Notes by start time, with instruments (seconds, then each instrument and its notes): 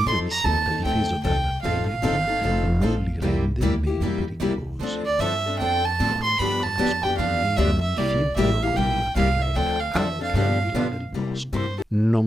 0.06 upright bass F2, steel-string acoustic guitar F3 C4 D#4 A4, violin C6
0.32 violin A#5
0.44 upright bass D#2, steel-string acoustic guitar F3 C4 D#4 A4, violin A5
0.71 steel-string acoustic guitar C4 D#4 A4
0.84 upright bass D2, steel-string acoustic guitar F3 C4 D#4 A4, violin G5
1.24 upright bass C2, steel-string acoustic guitar F3 C4 D#4 A4, violin G5
1.62 upright bass A1, steel-string acoustic guitar F3 C4 D#4 A4, violin F5
1.86 violin F5
2.02 upright bass G1, steel-string acoustic guitar F3 C4 D#4 A4
2.28 steel-string acoustic guitar C4 D#4 A4
2.41 upright bass F1, steel-string acoustic guitar F3 C4 D#4 A4
2.82 upright bass A1, steel-string acoustic guitar F3 C4 D#4 A4
3.20 upright bass C2, steel-string acoustic guitar C3 G3 A#3 E4 G4
3.60 upright bass D2, steel-string acoustic guitar C3 G3 A#3 E4 G4
3.87 steel-string acoustic guitar A#3 E4 G4
4.00 upright bass E2, steel-string acoustic guitar C3 G3 A#3 E4 G4
4.40 upright bass C2, steel-string acoustic guitar C3 G3 A#3 E4 G4
4.79 upright bass D2, steel-string acoustic guitar D3 F3
4.83 steel-string acoustic guitar C4 D4 A4
5.06 violin D5
5.19 upright bass G2, steel-string acoustic guitar D3 F3 C4 D4 A4, violin E5
5.46 steel-string acoustic guitar C4 D4 A4
5.59 upright bass F2, steel-string acoustic guitar D3 F3 C4 D4 A4, violin G5
5.85 violin A5
6.00 upright bass A2, steel-string acoustic guitar D3 F3 C4 D4 A4
6.23 violin C6
6.38 upright bass G2, steel-string acoustic guitar D3 F3 B3 D4 G4, violin B5
6.63 violin A5
6.78 upright bass F2, steel-string acoustic guitar D3 F3 B3 D4 G4
7.03 steel-string acoustic guitar B3 D4 G4, violin G5
7.18 upright bass E2, steel-string acoustic guitar D3 F3 B3 D4 G4, violin F5
7.57 upright bass D2, steel-string acoustic guitar D3 F3 B3 D4 G4, violin E5
7.81 violin E5, muted upright bass stroke
7.97 upright bass C2, steel-string acoustic guitar C3 G3 A#3 E4 G4, violin D5
8.36 upright bass A1, steel-string acoustic guitar C3 G3 A#3 E4 G4, violin E5
8.62 steel-string acoustic guitar A#3 E4 G4, violin F5
8.76 upright bass A#1, steel-string acoustic guitar C3 G3 A#3 E4 G4, violin G5
9.15 upright bass C2, steel-string acoustic guitar C3 G3 A#3 E4 G4, violin F5
9.41 violin E5
9.55 upright bass D2, steel-string acoustic guitar D3 F3 C4 D4 A4, violin G5
9.80 violin F5
9.95 upright bass F2, steel-string acoustic guitar D3 F3 C4 D4 A4, violin E5
10.20 steel-string acoustic guitar C4 D4 A4, violin F5
10.33 upright bass G2, steel-string acoustic guitar D3 F3 B3 D4 G4, violin F5
10.74 upright bass B2, steel-string acoustic guitar D3 F3 B3 D4 G4
11.12 upright bass C3, steel-string acoustic guitar C3 G3 A#3 E4 G4
11.52 upright bass G2, steel-string acoustic guitar C3 G3 A#3 E4 G4, violin C5
11.78 steel-string acoustic guitar G4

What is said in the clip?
io mi senta difeso dalla tenebra non li rende meno pericolosi. Loro mi riconoscono, mi vedono, mi fiutano come una preda, anche al di là del bosco. Non